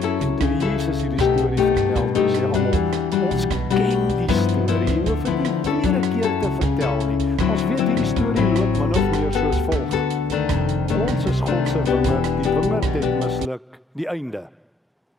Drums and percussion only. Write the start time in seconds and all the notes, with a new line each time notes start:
0.02 closed hi-hat
0.21 kick, closed hi-hat
0.41 kick, cross-stick, closed hi-hat
0.60 closed hi-hat
0.80 closed hi-hat
0.99 kick, closed hi-hat
1.18 kick, cross-stick, closed hi-hat
1.38 closed hi-hat
1.57 closed hi-hat
1.76 kick, cross-stick, closed hi-hat
1.96 kick, closed hi-hat
2.15 closed hi-hat
2.34 cross-stick, closed hi-hat
2.53 kick, closed hi-hat
2.73 kick, closed hi-hat
2.93 cross-stick, closed hi-hat
3.12 closed hi-hat
3.31 kick, closed hi-hat
3.51 kick, cross-stick, closed hi-hat
3.71 closed hi-hat
3.91 closed hi-hat
4.09 kick, closed hi-hat
4.29 kick, cross-stick, closed hi-hat
4.49 closed hi-hat
4.68 closed hi-hat
4.87 kick, cross-stick, closed hi-hat
5.06 kick, closed hi-hat
5.25 closed hi-hat
5.45 cross-stick, closed hi-hat
5.64 kick, closed hi-hat
5.84 kick, closed hi-hat
6.03 cross-stick, closed hi-hat
6.23 closed hi-hat
6.42 kick, closed hi-hat
6.61 kick, cross-stick, closed hi-hat
6.81 closed hi-hat
7.00 closed hi-hat
7.20 kick, closed hi-hat
7.39 kick, cross-stick, closed hi-hat
7.58 closed hi-hat
7.77 closed hi-hat
7.97 kick, cross-stick, closed hi-hat
8.16 kick, closed hi-hat
8.36 closed hi-hat
8.56 cross-stick, closed hi-hat
8.75 kick, closed hi-hat
8.94 kick, closed hi-hat
9.13 cross-stick, closed hi-hat
9.33 closed hi-hat
9.52 kick, closed hi-hat
9.72 kick, cross-stick, closed hi-hat
9.91 closed hi-hat
10.10 closed hi-hat
10.30 kick, closed hi-hat
10.49 kick, cross-stick, closed hi-hat
10.69 closed hi-hat
10.88 closed hi-hat
11.08 kick, cross-stick, closed hi-hat
11.27 kick, closed hi-hat
11.46 closed hi-hat
11.66 cross-stick, closed hi-hat
11.85 kick, closed hi-hat
12.04 kick, closed hi-hat
12.24 cross-stick, closed hi-hat
12.43 closed hi-hat
12.63 kick, closed hi-hat
12.83 kick, cross-stick, closed hi-hat
13.02 closed hi-hat
13.21 closed hi-hat
13.41 kick, closed hi-hat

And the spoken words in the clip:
En toe Jesus hierdie storie vertel, toe sê almal, ons ken die storie. Jy hoef dit nie weer 'n keer te vertel nie. Ons weet hierdie storie loop min of meer soos volg. Ons is God se wingerd. Die wingerd het misluk, die einde.